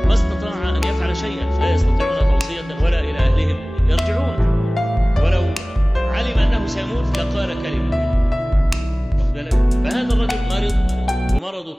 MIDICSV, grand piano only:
0, 0, Header, 1, 2, 480
1, 0, Start_track
1, 0, Tempo, 789474
1, 24, Time_signature, 4, 2, 24, 8
1, 6923, End_track
2, 0, Start_track
2, 0, Title_t, "Grand piano"
2, 0, Program_c, 0, 0
2, 0, Control_c, 0, 64, 127
2, 0, Note_on_c, 0, 73, 111
2, 24, Note_on_c, 0, 54, 55
2, 28, Note_on_c, 0, 61, 48
2, 31, Control_c, 0, 64, 0
2, 32, Note_on_c, 0, 64, 59
2, 137, Control_c, 0, 64, 127
2, 343, Note_off_c, 0, 54, 0
2, 345, Note_off_c, 0, 61, 0
2, 347, Note_off_c, 0, 64, 0
2, 501, Note_on_c, 0, 69, 83
2, 524, Note_off_c, 0, 73, 0
2, 969, Note_off_c, 0, 69, 0
2, 979, Note_on_c, 0, 69, 82
2, 1033, Note_off_c, 0, 69, 0
2, 1217, Note_on_c, 0, 73, 99
2, 1676, Note_off_c, 0, 73, 0
2, 1938, Note_on_c, 0, 72, 92
2, 1952, Control_c, 0, 64, 0
2, 2046, Control_c, 0, 64, 127
2, 2417, Note_on_c, 0, 76, 99
2, 2435, Note_off_c, 0, 72, 0
2, 2661, Note_on_c, 0, 55, 53
2, 2664, Note_on_c, 0, 57, 49
2, 2669, Note_on_c, 0, 52, 61
2, 2897, Note_on_c, 0, 77, 98
2, 2915, Note_off_c, 0, 76, 0
2, 3138, Note_on_c, 0, 74, 100
2, 3148, Note_off_c, 0, 77, 0
2, 3358, Note_off_c, 0, 55, 0
2, 3360, Note_off_c, 0, 57, 0
2, 3362, Note_off_c, 0, 52, 0
2, 3619, Note_on_c, 0, 72, 93
2, 3635, Note_off_c, 0, 74, 0
2, 3864, Note_on_c, 0, 47, 53
2, 3869, Note_on_c, 0, 62, 50
2, 3872, Control_c, 0, 64, 0
2, 3872, Note_on_c, 0, 64, 55
2, 3973, Control_c, 0, 64, 127
2, 4183, Note_off_c, 0, 47, 0
2, 4186, Note_off_c, 0, 62, 0
2, 4187, Note_off_c, 0, 64, 0
2, 4338, Note_on_c, 0, 74, 90
2, 4363, Note_off_c, 0, 72, 0
2, 4797, Note_off_c, 0, 74, 0
2, 4817, Note_on_c, 0, 76, 90
2, 5048, Note_off_c, 0, 76, 0
2, 5057, Note_on_c, 0, 76, 84
2, 5516, Note_off_c, 0, 76, 0
2, 5783, Note_on_c, 0, 57, 51
2, 5786, Note_on_c, 0, 59, 49
2, 5790, Note_on_c, 0, 66, 56
2, 5791, Control_c, 0, 64, 0
2, 5907, Control_c, 0, 64, 127
2, 6256, Note_on_c, 0, 78, 91
2, 6479, Note_off_c, 0, 57, 0
2, 6481, Note_off_c, 0, 59, 0
2, 6483, Note_off_c, 0, 66, 0
2, 6737, Note_on_c, 0, 79, 93
2, 6742, Note_on_c, 0, 57, 45
2, 6745, Note_on_c, 0, 59, 41
2, 6748, Note_on_c, 0, 54, 49
2, 6754, Note_off_c, 0, 78, 0
2, 6923, Note_off_c, 0, 54, 0
2, 6923, Note_off_c, 0, 57, 0
2, 6923, Note_off_c, 0, 59, 0
2, 6923, Note_off_c, 0, 79, 0
2, 6923, End_track
0, 0, End_of_file